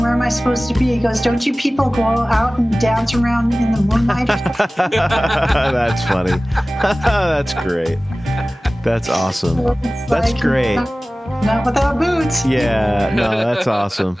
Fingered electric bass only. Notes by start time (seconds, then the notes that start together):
Already playing: C2
0.60 D2
0.76 C2
1.79 G1
1.95 C2
2.34 D2
2.74 A#1
3.13 C2
3.76 D2
3.92 C2
4.95 G1
5.11 C2
5.50 D2
5.90 A#1
6.30 C2
6.92 D2
7.08 C2
7.88 G1
8.11 A#1
8.27 C2
8.66 A#1
9.46 C2
10.09 D2
10.25 C2
11.27 G1
11.43 C2
11.83 D2
12.23 A#1
12.62 C2
13.25 D2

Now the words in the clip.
Where am I supposed to be? He goes, don't you people go out and dance around in the moonlight or something? That's funny. That's great. That's awesome. It's That's like, great. Not, not without boots. Yeah, no, that's awesome.